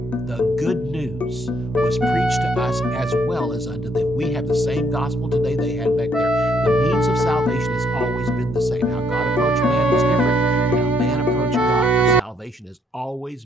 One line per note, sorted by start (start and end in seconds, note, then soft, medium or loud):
0.00 0.68 B1 medium
0.12 0.27 B3 medium
0.39 0.54 A4 medium
0.67 3.40 B1 medium
0.67 0.96 B3 medium
1.21 1.35 F#4 medium
1.48 1.63 B3 medium
1.75 1.90 A4 medium
1.75 1.88 D5 medium
2.01 2.32 B3 medium
2.01 2.53 F#5 medium
2.56 2.71 F#4 medium
2.56 2.85 C#5 medium
2.83 2.99 B3 medium
2.83 3.26 D5 medium
3.12 3.27 A4 medium
3.40 6.12 B1 medium
3.40 3.70 D4 medium
3.95 4.10 A4 medium
4.23 4.37 D4 medium
4.50 4.64 A4 medium
4.77 5.06 D4 medium
5.32 5.46 A4 medium
5.59 5.73 D4 medium
5.85 6.00 A4 medium
6.12 7.46 B1 medium
6.12 6.41 D4 medium
6.12 6.68 E5 medium
6.66 6.80 A4 medium
6.66 6.94 D5 medium
6.93 7.07 D4 medium
6.93 7.46 A4 medium
7.20 7.34 A4 medium
7.46 8.80 B1 medium
7.46 7.76 B3 medium
7.46 8.52 B4 medium
8.01 8.15 F#4 medium
8.27 8.42 B3 medium
8.56 8.70 A4 medium
8.82 11.54 B1 medium
8.82 9.12 B3 medium
8.82 11.56 D4 medium
9.10 9.36 B4 medium
9.37 9.52 F#4 medium
9.37 9.64 D5 medium
9.63 9.79 B3 medium
9.63 10.21 C#5 medium
9.92 10.07 F#4 medium
10.18 10.48 B3 medium
10.18 10.73 B4 medium
10.72 10.87 F#4 medium
11.00 11.14 B3 medium
11.27 11.42 F#4 medium
11.54 12.20 B1 medium
11.54 11.83 B3 medium
11.54 12.20 F#4 loud
11.54 11.84 A4 medium
11.83 12.20 B4 medium
12.08 12.20 F#4 medium